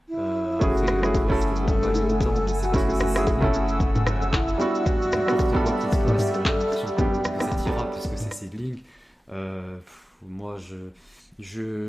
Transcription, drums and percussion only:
0.61 kick loud
0.61 low conga medium
0.61 shaker medium
0.77 shaker soft
0.87 cross-stick medium
0.87 low conga medium
0.87 shaker medium
1.03 cross-stick medium
1.03 shaker medium
1.14 kick loud
1.14 high bongo medium
1.14 shaker medium
1.30 kick medium
1.41 shaker medium
1.56 shaker medium
1.68 kick loud
1.68 low conga medium
1.68 shaker medium
1.83 low bongo medium
1.83 shaker soft
1.94 low bongo medium
1.94 shaker medium
2.09 high bongo medium
2.09 shaker soft
2.20 kick medium
2.20 high bongo medium
2.20 shaker medium
2.36 shaker medium
2.47 high bongo medium
2.47 shaker medium
2.63 shaker medium
2.74 kick loud
2.74 low conga medium
2.74 shaker medium
2.90 shaker soft
3.00 cross-stick medium
3.00 low conga medium
3.00 shaker medium
3.16 cross-stick medium
3.16 shaker medium
3.27 kick loud
3.27 high bongo medium
3.27 shaker medium
3.42 kick medium
3.54 shaker medium
3.68 shaker medium
3.80 kick loud
3.80 low conga medium
3.80 shaker medium
3.95 mid tom medium
3.95 low bongo medium
3.95 shaker soft
4.06 cross-stick loud
4.06 mid tom medium
4.06 low bongo medium
4.06 shaker medium
4.22 high bongo medium
4.22 shaker medium
4.33 kick medium
4.33 clap medium
4.33 high bongo medium
4.33 shaker medium
4.48 shaker medium
4.60 high bongo medium
4.60 shaker medium
4.75 shaker medium
4.86 kick loud
4.86 low conga medium
4.86 shaker medium
5.02 shaker soft
5.12 cross-stick medium
5.12 low conga medium
5.12 shaker medium
5.28 cross-stick medium
5.28 shaker medium
5.39 kick loud
5.39 high bongo medium
5.39 shaker medium
5.55 kick medium
5.66 shaker medium
5.81 shaker medium
5.92 kick loud
5.92 low conga medium
5.92 shaker medium
6.08 mid tom loud
6.08 low bongo medium
6.08 shaker soft
6.19 mid tom medium
6.19 low bongo medium
6.19 shaker medium
6.34 high bongo medium
6.34 shaker soft
6.45 kick medium
6.45 clap loud
6.45 high bongo medium
6.45 shaker medium
6.60 shaker medium
6.72 high bongo medium
6.72 shaker medium
6.87 shaker medium
6.98 kick loud
6.98 low conga medium
6.98 shaker medium
7.14 shaker soft
7.24 cross-stick medium
7.24 low bongo soft
7.24 low conga medium
7.24 shaker loud
7.40 cross-stick medium
7.40 low bongo medium
7.40 shaker medium
7.51 kick loud
7.51 high bongo medium
7.51 shaker medium
7.67 kick loud
7.67 shaker soft
7.78 shaker medium
7.93 shaker medium
8.05 kick loud
8.05 low conga medium
8.05 shaker medium
8.20 mid tom medium
8.20 low bongo medium
8.20 shaker soft
8.31 cross-stick loud
8.31 low bongo medium
8.31 shaker medium
8.46 high bongo medium
8.46 shaker medium
8.58 kick medium
8.58 snare medium
8.58 high bongo medium
8.58 shaker medium
8.65 snare medium
8.73 snare medium
8.73 shaker medium
8.79 snare medium
8.84 snare medium
8.84 high bongo medium
8.84 shaker medium
8.92 snare medium
8.99 snare loud
8.99 shaker medium
9.05 snare medium

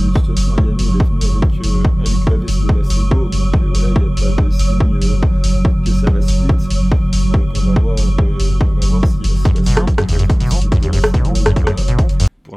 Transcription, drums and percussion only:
0.15 kick loud
0.37 open hi-hat loud
0.58 kick loud
0.79 open hi-hat medium
1.00 kick loud
1.21 open hi-hat loud
1.42 kick loud
1.64 open hi-hat medium
1.85 kick loud
2.06 open hi-hat loud
2.27 kick loud
2.48 open hi-hat medium
2.69 kick loud
2.90 open hi-hat loud
3.11 kick loud
3.32 open hi-hat medium
3.54 kick loud
3.75 open hi-hat loud
3.96 kick loud
4.17 open hi-hat medium
4.38 kick loud
4.59 open hi-hat loud
4.80 kick loud
5.02 open hi-hat medium
5.23 kick loud
5.44 open hi-hat loud
5.65 kick loud
5.86 open hi-hat medium
6.07 kick loud
6.28 open hi-hat loud
6.49 kick loud
6.71 open hi-hat medium
6.92 kick loud
7.13 open hi-hat loud
7.34 kick loud
7.55 open hi-hat medium
7.76 kick loud
7.97 open hi-hat loud
8.18 kick loud
8.40 open hi-hat medium
8.61 kick loud
8.82 open hi-hat loud
9.03 kick loud
9.24 open hi-hat medium
9.45 kick loud
9.45 closed hi-hat medium
9.56 closed hi-hat medium
9.66 open hi-hat loud
9.77 cross-stick medium
9.77 closed hi-hat medium
9.87 kick loud
9.87 closed hi-hat medium
9.98 cross-stick medium
9.98 closed hi-hat medium
10.09 open hi-hat medium
10.19 closed hi-hat medium
10.30 kick loud
10.30 closed hi-hat medium
10.40 closed hi-hat medium
10.51 open hi-hat loud
10.62 closed hi-hat medium
10.72 kick loud
10.72 closed hi-hat medium
10.83 closed hi-hat medium
10.93 open hi-hat medium
11.04 cross-stick medium
11.04 closed hi-hat medium
11.14 kick loud
11.14 closed hi-hat medium
11.25 closed hi-hat medium
11.35 open hi-hat loud
11.46 cross-stick medium
11.46 closed hi-hat medium
11.56 kick loud
11.56 closed hi-hat medium
11.67 cross-stick medium
11.67 closed hi-hat medium
11.78 open hi-hat medium
11.88 closed hi-hat medium
11.99 kick loud
11.99 closed hi-hat medium
12.09 closed hi-hat medium
12.20 open hi-hat loud

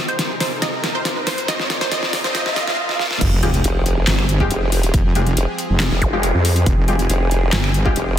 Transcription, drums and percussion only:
0.08 closed hi-hat soft
0.19 snare medium
0.19 closed hi-hat medium
0.40 snare medium
0.40 open hi-hat medium
0.62 snare medium
0.62 closed hi-hat medium
0.84 snare medium
0.84 closed hi-hat medium
1.05 snare medium
1.05 closed hi-hat medium
1.27 snare medium
1.27 open hi-hat medium
1.38 closed hi-hat medium
1.48 snare loud
1.48 closed hi-hat medium
1.60 snare medium
1.70 snare loud
1.70 closed hi-hat medium
1.81 snare medium
1.81 closed hi-hat soft
1.92 snare loud
1.92 closed hi-hat medium
2.03 snare medium
2.13 snare loud
2.13 open hi-hat medium
2.24 snare medium
2.35 snare loud
2.35 closed hi-hat medium
2.46 snare medium
2.56 snare loud
2.56 closed hi-hat medium
2.68 snare loud
2.89 snare medium
2.99 snare medium
3.11 snare medium
3.21 kick loud
3.21 closed hi-hat medium
3.21 crash loud
3.43 closed hi-hat medium
3.54 closed hi-hat soft
3.64 closed hi-hat medium
3.86 closed hi-hat medium
4.07 snare loud
4.07 clap loud
4.07 closed hi-hat medium
4.19 finger snap medium
4.29 closed hi-hat medium
4.40 kick medium
4.51 closed hi-hat medium
4.72 open hi-hat loud
4.83 closed hi-hat medium
4.94 kick loud
4.94 closed hi-hat medium
5.15 closed hi-hat medium
5.27 closed hi-hat soft
5.37 closed hi-hat medium
5.58 closed hi-hat medium
5.80 snare loud
5.80 clap loud
5.80 closed hi-hat medium
6.02 kick medium
6.02 closed hi-hat medium
6.23 closed hi-hat medium
6.45 open hi-hat medium
6.56 closed hi-hat medium
6.66 kick loud
6.66 closed hi-hat medium
6.88 closed hi-hat medium
6.99 closed hi-hat soft
7.10 closed hi-hat medium
7.31 closed hi-hat medium
7.53 snare loud
7.53 clap loud
7.53 closed hi-hat medium
7.64 finger snap medium
7.74 closed hi-hat medium
7.86 kick medium
7.96 closed hi-hat medium

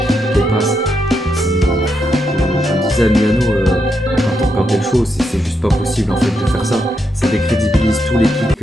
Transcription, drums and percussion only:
0.09 snare loud
0.09 closed hi-hat medium
0.34 kick medium
0.34 closed hi-hat medium
0.60 closed hi-hat medium
0.86 closed hi-hat medium
1.11 snare loud
1.11 closed hi-hat medium
1.36 closed hi-hat medium
1.62 kick loud
1.62 closed hi-hat medium
1.87 closed hi-hat medium
2.13 snare loud
2.13 closed hi-hat medium
2.38 kick medium
2.38 closed hi-hat medium
2.64 closed hi-hat medium
2.90 closed hi-hat medium
3.15 snare loud
3.15 closed hi-hat medium
3.41 closed hi-hat medium
3.66 kick loud
3.66 closed hi-hat medium
3.92 closed hi-hat medium
4.17 snare loud
4.17 closed hi-hat medium
4.43 kick medium
4.43 closed hi-hat medium
4.69 closed hi-hat medium
4.94 closed hi-hat medium
5.19 snare loud
5.19 closed hi-hat medium
5.45 closed hi-hat medium
5.70 kick loud
5.70 closed hi-hat medium
5.96 closed hi-hat medium
6.21 snare loud
6.21 closed hi-hat medium
6.47 kick medium
6.47 closed hi-hat medium
6.72 closed hi-hat medium
6.98 closed hi-hat medium
7.23 snare loud
7.23 closed hi-hat medium
7.49 closed hi-hat medium
7.74 kick loud
7.74 closed hi-hat medium
7.99 closed hi-hat medium
8.24 snare loud
8.24 closed hi-hat medium
8.49 kick medium
8.49 closed hi-hat medium

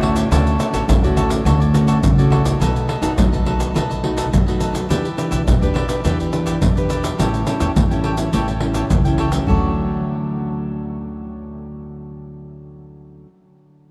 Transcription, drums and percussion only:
0.03 pandeiro medium
0.16 pandeiro medium
0.16 shaker medium
0.16 surdo soft
0.32 pandeiro medium
0.32 shaker medium
0.32 surdo medium
0.47 pandeiro soft
0.47 shaker soft
0.60 pandeiro medium
0.60 shaker medium
0.74 pandeiro medium
0.74 shaker medium
0.74 surdo soft
0.89 pandeiro medium
0.89 shaker medium
0.89 surdo loud
1.04 pandeiro soft
1.04 shaker soft
1.17 pandeiro medium
1.17 shaker medium
1.17 surdo soft
1.30 pandeiro medium
1.30 shaker medium
1.46 pandeiro medium
1.46 shaker medium
1.46 surdo medium
1.62 pandeiro soft
1.62 shaker soft
1.62 surdo soft
1.74 pandeiro medium
1.74 shaker medium
1.88 pandeiro medium
1.88 shaker medium
1.88 surdo soft
2.03 pandeiro medium
2.03 shaker medium
2.03 surdo loud
2.19 pandeiro soft
2.19 shaker soft
2.32 pandeiro medium
2.46 pandeiro medium
2.46 shaker medium
2.46 surdo soft
2.62 pandeiro medium
2.62 shaker medium
2.62 surdo medium
2.76 pandeiro soft
2.76 shaker soft
2.89 pandeiro medium
3.03 pandeiro medium
3.03 shaker medium
3.03 surdo soft
3.18 pandeiro medium
3.18 shaker medium
3.18 surdo loud
3.33 pandeiro soft
3.33 shaker soft
3.46 pandeiro medium
3.60 pandeiro medium
3.60 shaker medium
3.76 pandeiro medium
3.76 shaker medium
3.76 surdo medium
3.91 pandeiro soft
3.91 shaker soft
3.91 surdo soft
4.04 pandeiro medium
4.18 pandeiro medium
4.18 shaker medium
4.18 surdo soft
4.33 pandeiro medium
4.33 shaker medium
4.33 surdo medium
4.48 pandeiro soft
4.48 shaker soft
4.61 pandeiro medium
4.61 shaker medium
4.75 pandeiro medium
4.75 shaker medium
4.75 surdo soft
4.90 pandeiro medium
4.90 shaker medium
4.90 surdo medium
5.05 pandeiro soft
5.05 shaker soft
5.18 pandeiro medium
5.18 shaker medium
5.32 pandeiro medium
5.32 shaker medium
5.32 surdo soft
5.48 pandeiro medium
5.48 shaker medium
5.48 surdo medium
5.63 pandeiro soft
5.63 shaker soft
5.76 pandeiro medium
5.89 pandeiro medium
5.89 shaker medium
6.05 pandeiro medium
6.05 shaker medium
6.05 surdo soft
6.20 pandeiro soft
6.20 shaker soft
6.20 surdo soft
6.33 pandeiro medium
6.33 shaker medium
6.47 pandeiro medium
6.47 shaker medium
6.47 surdo soft
6.62 pandeiro medium
6.62 shaker medium
6.62 surdo medium
6.77 pandeiro soft
6.77 shaker soft
6.90 pandeiro medium
6.90 shaker medium
7.04 pandeiro medium
7.04 shaker medium
7.04 surdo soft
7.20 pandeiro medium
7.20 shaker medium
7.20 surdo medium
7.34 pandeiro soft
7.34 shaker soft
7.47 pandeiro medium
7.47 shaker medium
7.60 pandeiro medium
7.60 shaker medium
7.60 surdo soft
7.76 pandeiro medium
7.76 shaker medium
7.76 surdo medium
7.91 pandeiro soft
7.91 shaker soft
8.04 pandeiro medium
8.17 pandeiro medium
8.17 shaker medium
8.33 pandeiro medium
8.33 shaker medium
8.33 surdo soft
8.48 pandeiro soft
8.48 shaker soft
8.48 surdo soft
8.60 pandeiro medium
8.74 pandeiro medium
8.74 shaker medium
8.74 surdo soft
8.90 pandeiro medium
8.90 shaker medium
8.90 surdo medium
9.05 pandeiro soft
9.05 shaker soft
9.18 pandeiro medium
9.32 pandeiro medium
9.32 shaker medium
9.32 surdo soft
9.47 surdo medium

